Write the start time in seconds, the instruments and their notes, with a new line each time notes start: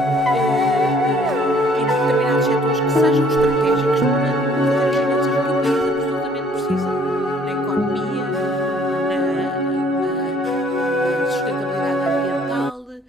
Already playing: ambient pad C#3 C#4 F#4 A4 B4 F#5, shakuhachi F#5
0.26 synth pluck B5
1.36 shakuhachi A4
1.88 shakuhachi B4, synth pluck A5
2.95 synth pluck D#4, shakuhachi A4
4.01 synth pluck B3, shakuhachi C#5
5.63 shakuhachi A4
6.09 shakuhachi A4
6.17 shakuhachi G#4, synth texture E6
6.70 synth pluck F#3
7.77 synth pluck G#3
8.31 shakuhachi C#5
8.48 ambient pad G#5
10.45 shakuhachi B4
11.52 shakuhachi C#5
12.06 synth pluck E5
12.60 shakuhachi G#4